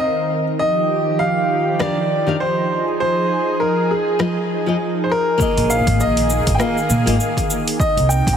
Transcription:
Already playing: analog synth pad D#3 C4 A#4
0.00 grand piano D#5
0.59 analog synth pad D#3 F3 D#4 G4, grand piano D#5
1.19 grand piano F5
1.79 nylon-string guitar D#3 D4 G4 F5, grand piano D5, cross-stick
2.27 nylon-string guitar D#3 D4 G4 F5
2.40 grand piano C5
2.70 analog synth pad F3 G#4
3.00 grand piano C5
3.60 grand piano A#4
3.91 grand piano G#4
4.19 nylon-string guitar F3 F4 G#4 D#5, cross-stick
4.66 nylon-string guitar F3 F4 G#4 D#5
5.04 grand piano C5
5.12 grand piano A#4
5.38 analog synth pad D#3 A#3 G#4, nylon-string guitar A#3 F4 G#4, kick, shaker
5.42 nylon-string guitar D#5
5.57 upright bass A#1, open hi-hat, shaker
5.70 grand piano F5, shaker
5.87 upright bass G#1, kick, open hi-hat, shaker
6.00 upright bass A#1, grand piano D#5, shaker
6.17 open hi-hat, shaker
6.30 shaker
6.47 upright bass G#1, kick, open hi-hat, shaker
6.55 nylon-string guitar A#3, grand piano G5
6.59 nylon-string guitar F4 G#4 D#5, grand piano F5, cross-stick, shaker
6.78 shaker
6.89 upright bass A#2, shaker
7.06 upright bass G#1, nylon-string guitar A#3 F4 G#4 D#5, open hi-hat, shaker
7.20 shaker
7.37 kick, open hi-hat, shaker
7.50 shaker
7.68 open hi-hat, shaker
7.80 analog synth pad C3 A#3 D#4, grand piano D#5, kick, shaker
7.97 upright bass C2, open hi-hat, shaker
8.09 grand piano G5, shaker
8.27 upright bass A#1, kick, open hi-hat, shaker

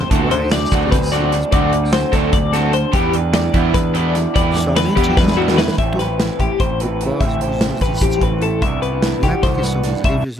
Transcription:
Already playing: clean electric guitar E3 C4 C5
0.10 picked electric bass D2, clean electric guitar D3 E4 A4, overdriven electric guitar D3 A3 C4 F#4, kick, closed hi-hat
0.20 clean electric guitar F#4
0.29 picked electric bass D2, clean electric guitar A3 C5, muted overdriven electric guitar stroke, closed hi-hat
0.39 clean electric guitar C4
0.49 clean electric guitar F#3 D5, muted overdriven electric guitar stroke, snare, closed hi-hat
0.72 picked electric bass D2, overdriven electric guitar D3 A3 C4 F#4, clean electric guitar B3, kick, snare, closed hi-hat
0.82 clean electric guitar D4
0.91 picked electric bass D2, clean electric guitar C4 B4, muted overdriven electric guitar stroke, kick, snare, closed hi-hat
1.12 clean electric guitar A2 D5, overdriven electric guitar D3 A3 C4 F#4, snare, closed hi-hat
1.32 clean electric guitar D4, muted overdriven electric guitar stroke, snare, closed hi-hat
1.52 picked electric bass D2, overdriven electric guitar D3 A3 C4 F#4, clean electric guitar D3 F#4 D5, kick, closed hi-hat
1.72 clean electric guitar A3, muted overdriven electric guitar stroke, closed hi-hat
1.84 clean electric guitar C4
1.93 clean electric guitar F#3 C5, muted overdriven electric guitar stroke, snare, closed hi-hat
2.12 picked electric bass D2, overdriven electric guitar D3 A3 C4 F#4, clean electric guitar D4 A4, kick, snare, closed hi-hat
2.31 picked electric bass D2, clean electric guitar B2 D5, muted overdriven electric guitar stroke, kick, closed hi-hat
2.53 clean electric guitar C3 A4, overdriven electric guitar D3 A3 C4 F#4, snare, closed hi-hat
2.73 clean electric guitar D3 C5, muted overdriven electric guitar stroke, closed hi-hat
2.93 clean electric guitar E2 G4, picked electric bass E2, overdriven electric guitar E3 G3 B3 E4, kick, closed hi-hat
3.13 picked electric bass E2, clean electric guitar D4 B4, muted overdriven electric guitar stroke, closed hi-hat
3.33 clean electric guitar E3 D5, muted overdriven electric guitar stroke, snare, closed hi-hat
3.54 picked electric bass E2, overdriven electric guitar E3 G3 B3 E4, clean electric guitar E4, kick, closed hi-hat
3.74 picked electric bass E2, clean electric guitar D4 B4, muted overdriven electric guitar stroke, kick, snare, closed hi-hat
3.93 clean electric guitar B2 D5, overdriven electric guitar E3 G3 B3 E4, closed hi-hat
4.15 clean electric guitar E4, muted overdriven electric guitar stroke, snare, closed hi-hat
4.34 clean electric guitar E2 G4 D5, picked electric bass E2, overdriven electric guitar E3 G3 B3 E4, kick, closed hi-hat
4.55 clean electric guitar D4, muted overdriven electric guitar stroke, snare, closed hi-hat
4.76 clean electric guitar E3 B4, muted overdriven electric guitar stroke, snare, closed hi-hat
4.96 picked electric bass E2, overdriven electric guitar E3 G3 B3 E4, clean electric guitar E4 G4, kick, closed hi-hat
5.16 picked electric bass E2, clean electric guitar D4 B4, muted overdriven electric guitar stroke, kick, snare
5.28 snare
5.37 clean electric guitar B2 F#4, overdriven electric guitar E3 G3 B3 E4
5.48 snare
5.57 clean electric guitar E4 B4, muted overdriven electric guitar stroke, snare
5.68 snare
5.78 picked electric bass A1, clean electric guitar A2 C4 E4 G4 E5, kick, closed hi-hat
5.99 clean electric guitar E4 B4, snare, closed hi-hat
6.18 clean electric guitar E3, snare, closed hi-hat
6.39 picked electric bass A1, clean electric guitar E4 G4, kick, closed hi-hat
6.51 clean electric guitar G4
6.60 picked electric bass A1, clean electric guitar C4 C5, kick, closed hi-hat
6.80 clean electric guitar E3 B4, closed hi-hat
7.01 clean electric guitar E4, closed hi-hat
7.21 picked electric bass A1, clean electric guitar A2 C4 E4 G4 E5, kick, closed hi-hat
7.41 clean electric guitar E4 C5, closed hi-hat
7.61 clean electric guitar E3, snare, closed hi-hat
7.81 picked electric bass A1, clean electric guitar G4 B4, kick, closed hi-hat
8.01 picked electric bass A1, clean electric guitar C4 G4, kick, closed hi-hat
8.21 picked electric bass A1, clean electric guitar E3 B4, kick, closed hi-hat
8.42 clean electric guitar E4 A4, closed hi-hat
8.62 picked electric bass C2, clean electric guitar C3 B3 D4 E4 E5, kick, closed hi-hat
8.82 clean electric guitar B3 B4, closed hi-hat
8.92 clean electric guitar D4
9.02 clean electric guitar E3, snare, closed hi-hat
9.23 picked electric bass C2, clean electric guitar F#4 G4, kick, snare, closed hi-hat
9.43 picked electric bass C2, clean electric guitar A3 C5, kick, snare, closed hi-hat
9.53 clean electric guitar B3
9.62 clean electric guitar G2 B4, snare, closed hi-hat
9.84 clean electric guitar D4, snare, closed hi-hat
10.04 picked electric bass C2, clean electric guitar C3 D4 E4 E5, kick, closed hi-hat

